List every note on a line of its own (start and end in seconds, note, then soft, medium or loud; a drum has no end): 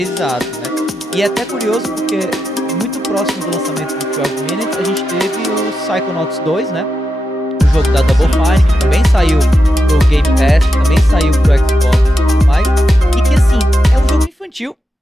0.00 7.57 C4 medium
0.00 5.69 D#4 medium
0.00 0.26 G4 medium
0.00 0.26 G4 loud
0.00 7.57 G4 medium
0.00 1.32 A#4 medium
0.00 7.57 D#5 medium
0.00 0.89 F5 medium
0.00 riser medium
0.05 0.10 D#4 medium
0.05 shaker soft
0.17 0.29 G4 medium
0.17 closed hi-hat loud
0.17 shaker soft
0.29 0.40 C5 medium
0.29 5.69 C5 medium
0.29 shaker soft
0.41 0.50 C4 loud
0.41 0.58 G4 medium
0.41 kick loud
0.41 snare loud
0.41 shaker medium
0.50 0.64 D#4 loud
0.50 5.69 G5 medium
0.50 shaker soft
0.65 0.98 D#4 loud
0.65 0.98 D#4 medium
0.65 0.77 G4 medium
0.65 closed hi-hat loud
0.65 shaker soft
0.77 0.82 C5 loud
0.77 shaker soft
0.89 0.98 C4 medium
0.89 kick loud
0.89 shaker medium
1.01 1.06 D#4 medium
1.01 closed hi-hat medium
1.01 shaker soft
1.13 1.24 G4 medium
1.13 1.38 G4 medium
1.13 1.38 G4 loud
1.13 closed hi-hat loud
1.25 1.33 C5 medium
1.25 shaker soft
1.37 1.46 C4 loud
1.37 kick loud
1.37 snare loud
1.37 shaker medium
1.49 1.60 D#4 loud
1.49 1.74 F4 loud
1.49 1.74 F4 medium
1.49 shaker soft
1.61 1.66 G4 medium
1.61 closed hi-hat loud
1.61 shaker soft
1.73 1.78 C5 loud
1.73 shaker soft
1.85 1.96 C4 medium
1.85 2.18 D#4 medium
1.85 2.18 D#4 loud
1.85 kick loud
1.85 shaker medium
1.97 2.02 D#4 medium
1.97 shaker soft
2.09 2.20 G4 medium
2.09 closed hi-hat loud
2.09 shaker soft
2.21 2.32 C5 medium
2.21 shaker soft
2.33 2.42 C4 loud
2.33 2.50 D#4 medium
2.33 kick loud
2.33 snare loud
2.33 shaker medium
2.45 2.56 D#4 loud
2.45 shaker soft
2.57 2.90 C4 medium
2.57 2.68 G4 medium
2.57 closed hi-hat loud
2.57 shaker soft
2.69 2.74 C5 loud
2.69 shaker soft
2.81 2.90 C4 medium
2.81 kick loud
2.81 shaker medium
2.93 2.98 D#4 medium
2.93 shaker soft
3.05 3.30 D#4 medium
3.05 3.17 G4 medium
3.05 closed hi-hat loud
3.17 3.25 C5 medium
3.17 shaker soft
3.29 3.38 C4 loud
3.29 kick loud
3.29 snare loud
3.29 shaker medium
3.41 3.66 D4 loud
3.41 3.52 D#4 loud
3.41 shaker soft
3.53 3.58 G4 medium
3.53 closed hi-hat loud
3.53 shaker soft
3.65 3.70 C5 loud
3.65 shaker soft
3.77 3.89 C4 medium
3.77 4.10 G4 medium
3.77 kick loud
3.77 shaker medium
3.89 3.94 D#4 medium
3.89 shaker soft
4.01 4.13 G4 medium
4.01 closed hi-hat loud
4.01 shaker soft
4.13 4.24 C5 medium
4.13 shaker soft
4.25 4.34 C4 loud
4.25 4.42 G4 medium
4.25 kick loud
4.25 snare loud
4.25 shaker medium
4.37 4.48 D#4 loud
4.37 shaker soft
4.49 4.71 D#4 medium
4.49 4.61 G4 medium
4.49 closed hi-hat loud
4.49 shaker soft
4.61 4.66 C5 medium
4.61 shaker soft
4.73 4.85 C4 medium
4.73 5.06 G4 medium
4.73 kick loud
4.73 shaker medium
4.85 4.90 D#4 medium
4.85 closed hi-hat medium
4.85 shaker soft
4.97 5.09 G4 medium
4.97 closed hi-hat loud
5.09 5.20 C5 medium
5.09 shaker soft
5.21 5.30 C4 loud
5.21 5.38 G4 medium
5.21 kick loud
5.21 snare loud
5.21 shaker medium
5.33 5.44 D#4 loud
5.33 shaker soft
5.45 5.67 D#4 medium
5.45 5.57 G4 medium
5.45 closed hi-hat loud
5.45 shaker soft
5.57 5.62 C5 medium
5.57 shaker soft
7.61 14.27 C2 medium
7.61 7.66 C4 medium
7.61 7.94 G4 loud
7.61 14.27 G4 medium
7.61 7.94 G4 loud
7.61 7.66 C5 medium
7.61 14.27 D#5 medium
7.61 14.27 C6 medium
7.61 kick loud
7.61 downlifter medium
7.61 shaker medium
7.73 7.78 D#4 medium
7.73 7.78 D#5 medium
7.73 shaker soft
7.85 7.94 G4 medium
7.85 7.94 G5 medium
7.85 closed hi-hat loud
7.97 8.08 C5 medium
7.97 8.08 C6 medium
7.97 shaker medium
8.09 8.26 G4 medium
8.09 8.14 D#5 loud
8.09 8.14 D#6 medium
8.09 kick loud
8.09 snare loud
8.09 shaker medium
8.21 8.26 C4 medium
8.21 8.26 C5 medium
8.21 shaker soft
8.33 8.66 D#4 medium
8.33 8.45 D#4 loud
8.33 8.66 D#4 loud
8.33 8.45 D#5 medium
8.33 closed hi-hat loud
8.45 8.54 G4 medium
8.45 8.53 G5 medium
8.45 shaker medium
8.57 8.62 C5 medium
8.57 8.62 C6 medium
8.57 kick loud
8.57 shaker medium
8.69 8.80 D#5 loud
8.69 8.80 D#6 medium
8.69 shaker soft
8.81 8.90 C4 medium
8.81 9.06 G4 medium
8.81 9.06 G4 loud
8.81 8.90 C5 medium
8.81 closed hi-hat loud
8.93 9.04 D#4 medium
8.93 9.04 D#5 medium
8.93 shaker medium
9.05 9.10 G4 loud
9.05 9.10 G5 medium
9.05 kick loud
9.05 snare loud
9.05 shaker medium
9.17 9.42 F4 medium
9.17 9.42 F4 loud
9.17 9.25 C5 medium
9.17 9.25 C6 medium
9.17 shaker soft
9.29 9.41 D#5 medium
9.29 9.41 D#6 medium
9.29 closed hi-hat loud
9.41 9.50 C4 medium
9.41 9.50 C5 medium
9.41 shaker medium
9.53 9.58 C4 medium
9.53 9.86 D#4 loud
9.53 9.58 C5 medium
9.53 kick loud
9.53 shaker medium
9.65 9.70 D#4 medium
9.65 9.70 D#5 medium
9.65 shaker soft
9.77 9.86 G4 medium
9.77 9.86 G5 medium
9.77 closed hi-hat loud
9.89 10.00 C5 medium
9.89 10.00 C6 medium
9.89 shaker medium
10.01 10.18 D#4 medium
10.01 10.06 D#5 loud
10.01 10.06 D#6 medium
10.01 kick loud
10.01 snare loud
10.01 shaker medium
10.13 10.18 C4 medium
10.13 10.18 C5 medium
10.13 shaker soft
10.25 10.58 C4 medium
10.25 10.58 C4 loud
10.25 10.37 D#4 loud
10.25 10.37 D#5 medium
10.25 closed hi-hat loud
10.37 10.45 G4 medium
10.37 10.45 G5 medium
10.37 shaker medium
10.49 10.54 C5 medium
10.49 10.54 C6 medium
10.49 kick loud
10.49 shaker medium
10.61 10.72 D#5 loud
10.61 10.72 D#6 medium
10.61 snare soft
10.61 shaker soft
10.73 10.82 C4 medium
10.73 10.98 D#4 medium
10.73 10.98 D#4 loud
10.73 10.82 C5 medium
10.73 closed hi-hat loud
10.85 10.96 D#4 medium
10.85 10.96 D#5 medium
10.85 shaker medium
10.97 11.02 G4 loud
10.97 11.02 G5 medium
10.97 kick loud
10.97 snare loud
10.97 shaker medium
11.09 11.34 D4 loud
11.09 11.17 C5 medium
11.09 11.17 C6 medium
11.09 shaker soft
11.21 11.33 D#5 medium
11.21 11.33 D#6 medium
11.21 closed hi-hat loud
11.33 11.41 C4 medium
11.33 11.41 C5 medium
11.33 shaker medium
11.45 11.50 C4 medium
11.45 11.78 G4 loud
11.45 11.50 C5 medium
11.45 kick loud
11.45 shaker medium
11.57 11.62 D#4 medium
11.57 11.62 D#5 medium
11.57 shaker soft
11.69 11.78 G4 medium
11.69 11.78 G5 medium
11.69 closed hi-hat loud
11.81 11.92 C5 medium
11.81 11.92 C6 medium
11.81 shaker medium
11.93 12.10 G4 loud
11.93 12.10 G4 medium
11.93 11.98 D#5 loud
11.93 11.98 D#6 medium
11.93 kick loud
11.93 snare loud
11.93 shaker medium
12.05 12.10 C4 medium
12.05 12.10 C5 medium
12.05 shaker soft
12.17 12.50 D#4 medium
12.17 12.50 D#4 loud
12.17 12.29 D#4 loud
12.17 12.29 D#5 medium
12.17 closed hi-hat loud
12.29 12.37 G4 medium
12.29 12.37 G5 medium
12.29 shaker medium
12.41 12.46 C5 medium
12.41 12.46 C6 medium
12.41 kick loud
12.41 shaker medium
12.53 12.64 D#5 loud
12.53 12.64 D#6 medium
12.53 shaker soft
12.65 12.74 C4 medium
12.65 12.90 G4 medium
12.65 12.90 G4 loud
12.65 12.74 C5 medium
12.65 closed hi-hat loud
12.77 12.88 D#4 medium
12.77 12.88 D#5 medium
12.77 shaker medium
12.89 12.94 G4 loud
12.89 12.94 G5 medium
12.89 kick loud
12.89 snare loud
12.89 shaker medium
13.01 13.26 F4 loud
13.01 13.09 C5 medium
13.01 13.09 C6 medium
13.01 shaker soft
13.13 13.25 D#5 medium
13.13 13.25 D#6 medium
13.13 closed hi-hat loud
13.25 13.33 C4 medium
13.25 13.33 C5 medium
13.25 shaker medium
13.37 13.42 C4 medium
13.37 13.70 G4 loud
13.37 13.42 C5 medium
13.37 kick loud
13.37 shaker medium
13.49 13.54 D#4 medium
13.49 13.54 D#5 medium
13.49 shaker soft
13.61 13.70 G4 medium
13.61 13.70 G5 medium
13.61 closed hi-hat loud
13.73 13.84 C5 medium
13.73 13.84 C6 medium
13.73 closed hi-hat medium
13.73 shaker medium
13.85 14.02 G4 medium
13.85 13.90 D#5 loud
13.85 13.90 D#6 medium
13.85 kick loud
13.85 snare loud
13.85 shaker medium
13.97 14.02 C4 medium
13.97 14.02 C5 medium
13.97 shaker soft
14.09 14.27 D#4 medium
14.09 14.21 D#4 loud
14.09 14.27 D#4 medium
14.09 14.21 D#5 medium
14.09 closed hi-hat loud
14.21 14.27 G4 medium
14.21 14.27 G5 medium
14.21 shaker medium